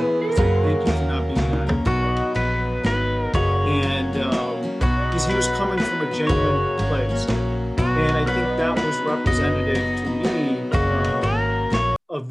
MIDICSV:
0, 0, Header, 1, 7, 480
1, 0, Start_track
1, 0, Key_signature, 5, "major"
1, 0, Tempo, 493016
1, 372, Time_signature, 3, 2, 24, 8
1, 11647, End_track
2, 0, Start_track
2, 0, Title_t, "Pedal steel guitar"
2, 0, Program_c, 0, 26
2, 0, Note_on_c, 0, 68, 67
2, 0, Note_on_c, 0, 71, 69
2, 0, Note_on_c, 0, 76, 69
2, 354, Note_off_c, 0, 68, 0
2, 356, Note_off_c, 0, 71, 0
2, 364, Note_off_c, 0, 76, 0
2, 370, Note_on_c, 0, 70, 74
2, 382, Note_on_c, 0, 71, 68
2, 394, Note_on_c, 0, 78, 67
2, 625, Note_off_c, 0, 71, 0
2, 625, Note_on_c, 0, 73, 68
2, 1794, Note_off_c, 0, 70, 0
2, 1800, Note_off_c, 0, 73, 0
2, 1806, Note_off_c, 0, 78, 0
2, 1814, Note_on_c, 0, 70, 59
2, 1830, Note_on_c, 0, 73, 64
2, 1841, Note_on_c, 0, 78, 61
2, 2009, Note_off_c, 0, 70, 0
2, 2009, Note_on_c, 0, 71, 59
2, 2073, Note_off_c, 0, 73, 0
2, 2073, Note_on_c, 0, 75, 64
2, 3237, Note_off_c, 0, 71, 0
2, 3245, Note_off_c, 0, 75, 0
2, 3251, Note_off_c, 0, 78, 0
2, 3262, Note_on_c, 0, 71, 61
2, 3269, Note_on_c, 0, 75, 67
2, 3277, Note_on_c, 0, 78, 62
2, 3457, Note_off_c, 0, 71, 0
2, 3457, Note_on_c, 0, 70, 61
2, 3512, Note_off_c, 0, 75, 0
2, 3512, Note_on_c, 0, 73, 67
2, 4681, Note_off_c, 0, 70, 0
2, 4684, Note_on_c, 0, 71, 62
2, 4686, Note_off_c, 0, 73, 0
2, 4690, Note_off_c, 0, 78, 0
2, 4695, Note_on_c, 0, 73, 61
2, 4708, Note_on_c, 0, 78, 63
2, 4938, Note_off_c, 0, 73, 0
2, 4938, Note_on_c, 0, 75, 61
2, 6114, Note_off_c, 0, 71, 0
2, 6119, Note_off_c, 0, 75, 0
2, 6126, Note_off_c, 0, 78, 0
2, 6129, Note_on_c, 0, 71, 63
2, 6142, Note_on_c, 0, 75, 61
2, 6151, Note_on_c, 0, 78, 62
2, 6324, Note_off_c, 0, 71, 0
2, 6324, Note_on_c, 0, 70, 63
2, 6386, Note_off_c, 0, 75, 0
2, 6386, Note_on_c, 0, 73, 61
2, 7557, Note_off_c, 0, 70, 0
2, 7563, Note_off_c, 0, 73, 0
2, 7568, Note_off_c, 0, 78, 0
2, 8046, Note_on_c, 0, 70, 62
2, 8058, Note_on_c, 0, 73, 63
2, 8069, Note_on_c, 0, 78, 67
2, 8241, Note_off_c, 0, 70, 0
2, 8241, Note_on_c, 0, 71, 62
2, 8301, Note_off_c, 0, 73, 0
2, 8301, Note_on_c, 0, 75, 63
2, 10425, Note_off_c, 0, 71, 0
2, 10431, Note_off_c, 0, 75, 0
2, 10433, Note_on_c, 0, 70, 68
2, 10436, Note_off_c, 0, 78, 0
2, 10446, Note_on_c, 0, 75, 65
2, 10459, Note_on_c, 0, 78, 60
2, 10689, Note_off_c, 0, 75, 0
2, 10689, Note_on_c, 0, 73, 65
2, 11647, Note_off_c, 0, 70, 0
2, 11647, Note_off_c, 0, 73, 0
2, 11647, Note_off_c, 0, 78, 0
2, 11647, End_track
3, 0, Start_track
3, 0, Title_t, "Pedal steel guitar"
3, 0, Program_c, 1, 26
3, 1822, Note_on_c, 1, 66, 73
3, 2263, Note_off_c, 1, 66, 0
3, 2298, Note_on_c, 1, 71, 78
3, 2778, Note_off_c, 1, 71, 0
3, 2790, Note_on_c, 1, 71, 82
3, 3150, Note_off_c, 1, 71, 0
3, 3150, Note_on_c, 1, 70, 82
3, 3256, Note_off_c, 1, 70, 0
3, 3260, Note_on_c, 1, 73, 91
3, 4475, Note_off_c, 1, 73, 0
3, 4703, Note_on_c, 1, 66, 75
3, 5156, Note_on_c, 1, 71, 86
3, 5191, Note_off_c, 1, 66, 0
3, 5611, Note_off_c, 1, 71, 0
3, 5623, Note_on_c, 1, 71, 90
3, 6100, Note_off_c, 1, 71, 0
3, 6104, Note_on_c, 1, 73, 97
3, 7338, Note_off_c, 1, 73, 0
3, 7581, Note_on_c, 1, 66, 74
3, 8065, Note_on_c, 1, 71, 81
3, 8071, Note_off_c, 1, 66, 0
3, 8527, Note_off_c, 1, 71, 0
3, 8538, Note_on_c, 1, 71, 88
3, 9022, Note_off_c, 1, 71, 0
3, 9026, Note_on_c, 1, 75, 94
3, 10239, Note_off_c, 1, 75, 0
3, 10461, Note_on_c, 1, 66, 89
3, 10934, Note_on_c, 1, 70, 89
3, 10951, Note_off_c, 1, 66, 0
3, 11427, Note_off_c, 1, 70, 0
3, 11429, Note_on_c, 1, 73, 100
3, 11647, Note_off_c, 1, 73, 0
3, 11647, End_track
4, 0, Start_track
4, 0, Title_t, "Clean electric guitar"
4, 0, Program_c, 2, 27
4, 0, Note_on_c, 2, 71, 88
4, 204, Note_off_c, 2, 71, 0
4, 209, Note_on_c, 2, 70, 76
4, 1301, Note_off_c, 2, 70, 0
4, 11647, End_track
5, 0, Start_track
5, 0, Title_t, "Steel-string acoustic guitar"
5, 0, Program_c, 3, 25
5, 0, Note_on_c, 3, 52, 62
5, 0, Note_on_c, 3, 59, 69
5, 0, Note_on_c, 3, 64, 68
5, 0, Note_on_c, 3, 68, 70
5, 354, Note_on_c, 3, 42, 75
5, 356, Note_on_c, 3, 49, 79
5, 360, Note_off_c, 3, 52, 0
5, 362, Note_off_c, 3, 59, 0
5, 364, Note_on_c, 3, 54, 72
5, 366, Note_off_c, 3, 64, 0
5, 366, Note_on_c, 3, 58, 81
5, 369, Note_off_c, 3, 68, 0
5, 370, Note_on_c, 3, 61, 84
5, 373, Note_on_c, 3, 70, 89
5, 822, Note_off_c, 3, 54, 0
5, 832, Note_off_c, 3, 58, 0
5, 833, Note_on_c, 3, 54, 64
5, 839, Note_off_c, 3, 61, 0
5, 842, Note_off_c, 3, 42, 0
5, 843, Note_off_c, 3, 49, 0
5, 844, Note_on_c, 3, 58, 66
5, 845, Note_off_c, 3, 70, 0
5, 851, Note_on_c, 3, 61, 65
5, 856, Note_on_c, 3, 70, 79
5, 1306, Note_off_c, 3, 54, 0
5, 1314, Note_off_c, 3, 58, 0
5, 1318, Note_on_c, 3, 54, 65
5, 1321, Note_off_c, 3, 61, 0
5, 1326, Note_on_c, 3, 58, 67
5, 1333, Note_off_c, 3, 70, 0
5, 1333, Note_on_c, 3, 61, 74
5, 1344, Note_on_c, 3, 70, 74
5, 1610, Note_off_c, 3, 70, 0
5, 1621, Note_off_c, 3, 61, 0
5, 1622, Note_off_c, 3, 54, 0
5, 1622, Note_on_c, 3, 70, 51
5, 1626, Note_off_c, 3, 58, 0
5, 1633, Note_on_c, 3, 61, 47
5, 1638, Note_on_c, 3, 58, 49
5, 1644, Note_on_c, 3, 54, 46
5, 1792, Note_off_c, 3, 54, 0
5, 1801, Note_on_c, 3, 47, 65
5, 1804, Note_on_c, 3, 54, 67
5, 1807, Note_off_c, 3, 70, 0
5, 1810, Note_off_c, 3, 58, 0
5, 1811, Note_off_c, 3, 61, 0
5, 1814, Note_on_c, 3, 59, 73
5, 1815, Note_on_c, 3, 63, 75
5, 1819, Note_on_c, 3, 66, 73
5, 2279, Note_off_c, 3, 54, 0
5, 2282, Note_off_c, 3, 59, 0
5, 2283, Note_on_c, 3, 54, 55
5, 2285, Note_off_c, 3, 47, 0
5, 2292, Note_off_c, 3, 63, 0
5, 2294, Note_on_c, 3, 59, 55
5, 2302, Note_on_c, 3, 63, 59
5, 2303, Note_off_c, 3, 66, 0
5, 2307, Note_on_c, 3, 66, 64
5, 2756, Note_off_c, 3, 54, 0
5, 2756, Note_off_c, 3, 59, 0
5, 2760, Note_on_c, 3, 54, 54
5, 2767, Note_off_c, 3, 63, 0
5, 2768, Note_on_c, 3, 59, 52
5, 2778, Note_on_c, 3, 63, 60
5, 2779, Note_off_c, 3, 66, 0
5, 2783, Note_on_c, 3, 66, 57
5, 3248, Note_on_c, 3, 42, 63
5, 3249, Note_off_c, 3, 59, 0
5, 3250, Note_on_c, 3, 49, 78
5, 3252, Note_off_c, 3, 54, 0
5, 3254, Note_off_c, 3, 63, 0
5, 3255, Note_on_c, 3, 58, 78
5, 3256, Note_on_c, 3, 54, 74
5, 3260, Note_off_c, 3, 66, 0
5, 3261, Note_on_c, 3, 61, 74
5, 3264, Note_on_c, 3, 66, 77
5, 3721, Note_off_c, 3, 54, 0
5, 3722, Note_off_c, 3, 58, 0
5, 3724, Note_on_c, 3, 54, 59
5, 3729, Note_off_c, 3, 42, 0
5, 3729, Note_off_c, 3, 61, 0
5, 3730, Note_off_c, 3, 49, 0
5, 3734, Note_on_c, 3, 58, 56
5, 3741, Note_on_c, 3, 61, 63
5, 3748, Note_off_c, 3, 66, 0
5, 3752, Note_on_c, 3, 66, 55
5, 4008, Note_off_c, 3, 66, 0
5, 4020, Note_off_c, 3, 61, 0
5, 4020, Note_on_c, 3, 66, 55
5, 4024, Note_off_c, 3, 58, 0
5, 4026, Note_off_c, 3, 54, 0
5, 4031, Note_on_c, 3, 61, 52
5, 4036, Note_on_c, 3, 58, 43
5, 4042, Note_on_c, 3, 54, 43
5, 4201, Note_off_c, 3, 54, 0
5, 4206, Note_off_c, 3, 66, 0
5, 4211, Note_off_c, 3, 58, 0
5, 4211, Note_off_c, 3, 61, 0
5, 4213, Note_on_c, 3, 54, 61
5, 4223, Note_on_c, 3, 58, 61
5, 4226, Note_on_c, 3, 61, 64
5, 4235, Note_on_c, 3, 66, 70
5, 4493, Note_off_c, 3, 66, 0
5, 4500, Note_off_c, 3, 61, 0
5, 4504, Note_on_c, 3, 66, 55
5, 4510, Note_off_c, 3, 54, 0
5, 4512, Note_off_c, 3, 58, 0
5, 4512, Note_on_c, 3, 61, 47
5, 4523, Note_on_c, 3, 58, 43
5, 4528, Note_on_c, 3, 54, 40
5, 4677, Note_off_c, 3, 54, 0
5, 4683, Note_on_c, 3, 47, 67
5, 4688, Note_off_c, 3, 66, 0
5, 4689, Note_on_c, 3, 54, 77
5, 4691, Note_off_c, 3, 58, 0
5, 4692, Note_off_c, 3, 61, 0
5, 4695, Note_on_c, 3, 59, 77
5, 4696, Note_on_c, 3, 63, 86
5, 4703, Note_on_c, 3, 66, 72
5, 5153, Note_off_c, 3, 54, 0
5, 5155, Note_off_c, 3, 59, 0
5, 5157, Note_on_c, 3, 54, 53
5, 5162, Note_off_c, 3, 63, 0
5, 5167, Note_off_c, 3, 47, 0
5, 5167, Note_on_c, 3, 59, 57
5, 5173, Note_on_c, 3, 63, 59
5, 5174, Note_off_c, 3, 66, 0
5, 5178, Note_on_c, 3, 66, 60
5, 5628, Note_off_c, 3, 54, 0
5, 5632, Note_off_c, 3, 59, 0
5, 5632, Note_on_c, 3, 54, 55
5, 5643, Note_off_c, 3, 63, 0
5, 5643, Note_on_c, 3, 59, 60
5, 5655, Note_on_c, 3, 63, 64
5, 5658, Note_off_c, 3, 66, 0
5, 5662, Note_on_c, 3, 66, 61
5, 5938, Note_off_c, 3, 66, 0
5, 5940, Note_off_c, 3, 54, 0
5, 5946, Note_off_c, 3, 59, 0
5, 5949, Note_on_c, 3, 66, 41
5, 5952, Note_off_c, 3, 63, 0
5, 5962, Note_on_c, 3, 63, 41
5, 5972, Note_on_c, 3, 59, 33
5, 6125, Note_off_c, 3, 66, 0
5, 6125, Note_on_c, 3, 42, 75
5, 6126, Note_on_c, 3, 49, 74
5, 6128, Note_off_c, 3, 59, 0
5, 6128, Note_on_c, 3, 54, 77
5, 6131, Note_off_c, 3, 63, 0
5, 6132, Note_on_c, 3, 58, 76
5, 6135, Note_on_c, 3, 61, 73
5, 6137, Note_on_c, 3, 66, 79
5, 6594, Note_off_c, 3, 54, 0
5, 6597, Note_on_c, 3, 54, 53
5, 6598, Note_off_c, 3, 58, 0
5, 6607, Note_off_c, 3, 61, 0
5, 6608, Note_off_c, 3, 42, 0
5, 6609, Note_off_c, 3, 49, 0
5, 6609, Note_on_c, 3, 58, 54
5, 6618, Note_on_c, 3, 61, 56
5, 6621, Note_off_c, 3, 66, 0
5, 6625, Note_on_c, 3, 66, 65
5, 6891, Note_off_c, 3, 66, 0
5, 6903, Note_off_c, 3, 54, 0
5, 6903, Note_on_c, 3, 66, 51
5, 6904, Note_off_c, 3, 61, 0
5, 6909, Note_off_c, 3, 58, 0
5, 6915, Note_on_c, 3, 61, 50
5, 6920, Note_on_c, 3, 58, 41
5, 6930, Note_on_c, 3, 54, 42
5, 7071, Note_off_c, 3, 54, 0
5, 7082, Note_off_c, 3, 58, 0
5, 7082, Note_on_c, 3, 54, 63
5, 7088, Note_off_c, 3, 61, 0
5, 7088, Note_off_c, 3, 66, 0
5, 7093, Note_on_c, 3, 58, 60
5, 7099, Note_on_c, 3, 61, 61
5, 7109, Note_on_c, 3, 66, 62
5, 7572, Note_on_c, 3, 47, 68
5, 7573, Note_off_c, 3, 58, 0
5, 7574, Note_off_c, 3, 54, 0
5, 7576, Note_off_c, 3, 61, 0
5, 7578, Note_on_c, 3, 54, 67
5, 7585, Note_on_c, 3, 59, 73
5, 7588, Note_off_c, 3, 66, 0
5, 7588, Note_on_c, 3, 63, 78
5, 7592, Note_on_c, 3, 66, 80
5, 8048, Note_off_c, 3, 54, 0
5, 8052, Note_off_c, 3, 47, 0
5, 8052, Note_off_c, 3, 59, 0
5, 8052, Note_on_c, 3, 54, 54
5, 8055, Note_off_c, 3, 63, 0
5, 8064, Note_on_c, 3, 59, 59
5, 8067, Note_on_c, 3, 63, 55
5, 8070, Note_off_c, 3, 66, 0
5, 8074, Note_on_c, 3, 66, 62
5, 8339, Note_off_c, 3, 66, 0
5, 8350, Note_on_c, 3, 66, 46
5, 8351, Note_off_c, 3, 54, 0
5, 8352, Note_off_c, 3, 63, 0
5, 8356, Note_off_c, 3, 59, 0
5, 8364, Note_on_c, 3, 63, 42
5, 8372, Note_on_c, 3, 59, 38
5, 8532, Note_off_c, 3, 66, 0
5, 8533, Note_off_c, 3, 59, 0
5, 8533, Note_on_c, 3, 54, 52
5, 8539, Note_off_c, 3, 63, 0
5, 8545, Note_on_c, 3, 59, 63
5, 8556, Note_on_c, 3, 63, 56
5, 8558, Note_on_c, 3, 66, 58
5, 8822, Note_off_c, 3, 66, 0
5, 8831, Note_off_c, 3, 54, 0
5, 8833, Note_on_c, 3, 66, 45
5, 8837, Note_off_c, 3, 59, 0
5, 8838, Note_off_c, 3, 63, 0
5, 8850, Note_on_c, 3, 63, 44
5, 8860, Note_on_c, 3, 59, 37
5, 9011, Note_off_c, 3, 59, 0
5, 9014, Note_off_c, 3, 63, 0
5, 9014, Note_off_c, 3, 66, 0
5, 9014, Note_on_c, 3, 47, 71
5, 9022, Note_on_c, 3, 54, 70
5, 9023, Note_on_c, 3, 59, 72
5, 9026, Note_on_c, 3, 63, 79
5, 9034, Note_on_c, 3, 66, 78
5, 9484, Note_off_c, 3, 54, 0
5, 9485, Note_off_c, 3, 59, 0
5, 9488, Note_on_c, 3, 54, 62
5, 9490, Note_off_c, 3, 63, 0
5, 9493, Note_off_c, 3, 47, 0
5, 9496, Note_on_c, 3, 59, 58
5, 9501, Note_on_c, 3, 63, 62
5, 9507, Note_off_c, 3, 66, 0
5, 9511, Note_on_c, 3, 66, 60
5, 9769, Note_off_c, 3, 66, 0
5, 9781, Note_on_c, 3, 66, 52
5, 9788, Note_off_c, 3, 63, 0
5, 9789, Note_off_c, 3, 54, 0
5, 9793, Note_off_c, 3, 59, 0
5, 9799, Note_on_c, 3, 63, 47
5, 9805, Note_on_c, 3, 59, 44
5, 9963, Note_off_c, 3, 59, 0
5, 9964, Note_on_c, 3, 54, 65
5, 9967, Note_off_c, 3, 66, 0
5, 9968, Note_off_c, 3, 63, 0
5, 9975, Note_on_c, 3, 59, 71
5, 9980, Note_on_c, 3, 63, 75
5, 9986, Note_on_c, 3, 66, 67
5, 10439, Note_on_c, 3, 42, 66
5, 10443, Note_off_c, 3, 54, 0
5, 10445, Note_on_c, 3, 49, 71
5, 10447, Note_off_c, 3, 59, 0
5, 10447, Note_on_c, 3, 54, 71
5, 10451, Note_on_c, 3, 58, 80
5, 10452, Note_off_c, 3, 66, 0
5, 10454, Note_off_c, 3, 63, 0
5, 10456, Note_on_c, 3, 66, 78
5, 10458, Note_on_c, 3, 61, 84
5, 10915, Note_off_c, 3, 54, 0
5, 10916, Note_off_c, 3, 58, 0
5, 10919, Note_on_c, 3, 54, 53
5, 10925, Note_off_c, 3, 42, 0
5, 10927, Note_off_c, 3, 61, 0
5, 10928, Note_off_c, 3, 49, 0
5, 10928, Note_on_c, 3, 58, 60
5, 10938, Note_off_c, 3, 66, 0
5, 10939, Note_on_c, 3, 61, 58
5, 10942, Note_on_c, 3, 66, 60
5, 11391, Note_off_c, 3, 54, 0
5, 11395, Note_off_c, 3, 58, 0
5, 11395, Note_on_c, 3, 54, 53
5, 11401, Note_off_c, 3, 61, 0
5, 11407, Note_on_c, 3, 58, 61
5, 11413, Note_on_c, 3, 61, 61
5, 11418, Note_off_c, 3, 66, 0
5, 11422, Note_on_c, 3, 66, 62
5, 11647, Note_off_c, 3, 54, 0
5, 11647, Note_off_c, 3, 58, 0
5, 11647, Note_off_c, 3, 61, 0
5, 11647, Note_off_c, 3, 66, 0
5, 11647, End_track
6, 0, Start_track
6, 0, Title_t, "Fingered electric bass"
6, 0, Program_c, 4, 33
6, 367, Note_on_c, 4, 42, 91
6, 706, Note_off_c, 4, 42, 0
6, 848, Note_on_c, 4, 39, 83
6, 1257, Note_off_c, 4, 39, 0
6, 1325, Note_on_c, 4, 37, 80
6, 1735, Note_off_c, 4, 37, 0
6, 1811, Note_on_c, 4, 35, 80
6, 2148, Note_off_c, 4, 35, 0
6, 2293, Note_on_c, 4, 34, 72
6, 2699, Note_off_c, 4, 34, 0
6, 2766, Note_on_c, 4, 32, 70
6, 3176, Note_off_c, 4, 32, 0
6, 3250, Note_on_c, 4, 30, 84
6, 4263, Note_off_c, 4, 30, 0
6, 4683, Note_on_c, 4, 35, 83
6, 5700, Note_off_c, 4, 35, 0
6, 6129, Note_on_c, 4, 30, 92
6, 6468, Note_off_c, 4, 30, 0
6, 6613, Note_on_c, 4, 32, 80
6, 7021, Note_off_c, 4, 32, 0
6, 7092, Note_on_c, 4, 34, 72
6, 7500, Note_off_c, 4, 34, 0
6, 7575, Note_on_c, 4, 35, 80
6, 8588, Note_off_c, 4, 35, 0
6, 9012, Note_on_c, 4, 30, 77
6, 10025, Note_off_c, 4, 30, 0
6, 10452, Note_on_c, 4, 30, 87
6, 10790, Note_off_c, 4, 30, 0
6, 10932, Note_on_c, 4, 32, 73
6, 11340, Note_off_c, 4, 32, 0
6, 11408, Note_on_c, 4, 34, 70
6, 11647, Note_off_c, 4, 34, 0
6, 11647, End_track
7, 0, Start_track
7, 0, Title_t, "Drums"
7, 362, Note_on_c, 9, 51, 56
7, 365, Note_on_c, 9, 36, 100
7, 459, Note_off_c, 9, 51, 0
7, 462, Note_off_c, 9, 36, 0
7, 845, Note_on_c, 9, 38, 89
7, 845, Note_on_c, 9, 51, 60
7, 942, Note_off_c, 9, 38, 0
7, 942, Note_off_c, 9, 51, 0
7, 1326, Note_on_c, 9, 38, 59
7, 1423, Note_off_c, 9, 38, 0
7, 1488, Note_on_c, 9, 47, 67
7, 1586, Note_off_c, 9, 47, 0
7, 1644, Note_on_c, 9, 43, 102
7, 1741, Note_off_c, 9, 43, 0
7, 1805, Note_on_c, 9, 51, 57
7, 1808, Note_on_c, 9, 36, 91
7, 1902, Note_off_c, 9, 51, 0
7, 1906, Note_off_c, 9, 36, 0
7, 2107, Note_on_c, 9, 51, 55
7, 2204, Note_off_c, 9, 51, 0
7, 2291, Note_on_c, 9, 51, 59
7, 2388, Note_off_c, 9, 51, 0
7, 2768, Note_on_c, 9, 38, 79
7, 2768, Note_on_c, 9, 51, 54
7, 2865, Note_off_c, 9, 38, 0
7, 2865, Note_off_c, 9, 51, 0
7, 3245, Note_on_c, 9, 51, 58
7, 3249, Note_on_c, 9, 36, 90
7, 3343, Note_off_c, 9, 51, 0
7, 3346, Note_off_c, 9, 36, 0
7, 3726, Note_on_c, 9, 51, 56
7, 3823, Note_off_c, 9, 51, 0
7, 4203, Note_on_c, 9, 38, 68
7, 4203, Note_on_c, 9, 51, 53
7, 4300, Note_off_c, 9, 38, 0
7, 4300, Note_off_c, 9, 51, 0
7, 4681, Note_on_c, 9, 51, 50
7, 4687, Note_on_c, 9, 36, 97
7, 4778, Note_off_c, 9, 51, 0
7, 4784, Note_off_c, 9, 36, 0
7, 4983, Note_on_c, 9, 51, 54
7, 5080, Note_off_c, 9, 51, 0
7, 5163, Note_on_c, 9, 51, 57
7, 5261, Note_off_c, 9, 51, 0
7, 5644, Note_on_c, 9, 38, 75
7, 5644, Note_on_c, 9, 51, 53
7, 5742, Note_off_c, 9, 38, 0
7, 5742, Note_off_c, 9, 51, 0
7, 6127, Note_on_c, 9, 51, 53
7, 6129, Note_on_c, 9, 36, 92
7, 6224, Note_off_c, 9, 51, 0
7, 6227, Note_off_c, 9, 36, 0
7, 6610, Note_on_c, 9, 51, 62
7, 6707, Note_off_c, 9, 51, 0
7, 7090, Note_on_c, 9, 38, 81
7, 7090, Note_on_c, 9, 51, 57
7, 7187, Note_off_c, 9, 38, 0
7, 7187, Note_off_c, 9, 51, 0
7, 7571, Note_on_c, 9, 51, 54
7, 7573, Note_on_c, 9, 36, 101
7, 7668, Note_off_c, 9, 51, 0
7, 7671, Note_off_c, 9, 36, 0
7, 7872, Note_on_c, 9, 51, 54
7, 7970, Note_off_c, 9, 51, 0
7, 8053, Note_on_c, 9, 51, 57
7, 8150, Note_off_c, 9, 51, 0
7, 8533, Note_on_c, 9, 38, 73
7, 8533, Note_on_c, 9, 51, 49
7, 8631, Note_off_c, 9, 38, 0
7, 8631, Note_off_c, 9, 51, 0
7, 9012, Note_on_c, 9, 51, 58
7, 9013, Note_on_c, 9, 36, 93
7, 9109, Note_off_c, 9, 51, 0
7, 9111, Note_off_c, 9, 36, 0
7, 9492, Note_on_c, 9, 51, 58
7, 9589, Note_off_c, 9, 51, 0
7, 9973, Note_on_c, 9, 38, 79
7, 9973, Note_on_c, 9, 51, 57
7, 10070, Note_off_c, 9, 38, 0
7, 10070, Note_off_c, 9, 51, 0
7, 10452, Note_on_c, 9, 36, 101
7, 10453, Note_on_c, 9, 51, 58
7, 10549, Note_off_c, 9, 36, 0
7, 10550, Note_off_c, 9, 51, 0
7, 10753, Note_on_c, 9, 51, 62
7, 10850, Note_off_c, 9, 51, 0
7, 10936, Note_on_c, 9, 51, 60
7, 11034, Note_off_c, 9, 51, 0
7, 11417, Note_on_c, 9, 38, 74
7, 11417, Note_on_c, 9, 51, 61
7, 11514, Note_off_c, 9, 38, 0
7, 11514, Note_off_c, 9, 51, 0
7, 11647, End_track
0, 0, End_of_file